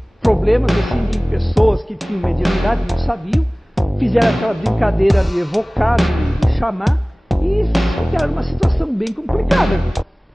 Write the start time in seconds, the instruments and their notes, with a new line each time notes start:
0.25 analog synth bass F#1, kick, closed hi-hat
0.47 analog synth bass A1
0.69 snare, closed hi-hat
0.91 analog synth bass E1
1.13 closed hi-hat
1.57 analog synth bass E1, kick, closed hi-hat
2.01 snare, closed hi-hat
2.23 analog synth bass E1
2.45 snare, closed hi-hat
2.89 analog synth bass E1, closed hi-hat
3.33 kick, closed hi-hat
3.78 analog synth bass G1, kick, closed hi-hat
4.00 analog synth bass B1
4.22 snare, closed hi-hat
4.66 analog synth bass A1, closed hi-hat
5.10 analog synth bass D1, kick, closed hi-hat, crash
5.54 closed hi-hat
5.76 analog synth bass D1
5.98 snare, closed hi-hat
6.42 analog synth bass D1, kick, closed hi-hat
6.87 kick, closed hi-hat
7.31 analog synth bass F#1, kick, closed hi-hat
7.53 analog synth bass A1
7.75 snare, closed hi-hat
7.97 analog synth bass E1
8.19 closed hi-hat
8.63 analog synth bass E1, kick, closed hi-hat
9.07 closed hi-hat
9.29 analog synth bass E1
9.51 snare, closed hi-hat
9.95 analog synth bass E1, closed hi-hat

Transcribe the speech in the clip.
problemas assim de pessoas que tinham mediunidade, não sabiam, fizeram aquela brincadeira de evocar, de, de chamar, e ficaram numa situação bem complicada.